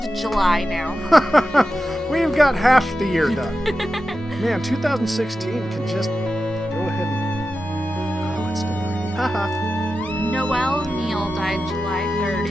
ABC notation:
X:1
M:3/4
L:1/8
Q:1/4=73
K:C#m
V:1 name="Violin"
e2 d2 c2 | B3 z3 | z2 c2 a2 | g2 f2 a2 |
e'2 c'2 b2 |]
V:2 name="Violin"
C2 F4 | E2 G F E2 | E2 F E C2 | D4 D2- |
D4 G2 |]
V:3 name="Viola" clef=bass
G, G, F,2 E, F, | G, G,3 B,2 | A, F, E,4 | D, F, A, G, F, A, |
G, F,3 E, G, |]
V:4 name="Cello" clef=bass
C,,4 D,,2 | E,,4 G,,2 | A,,4 G,,2 | F,,6 |
E,,6 |]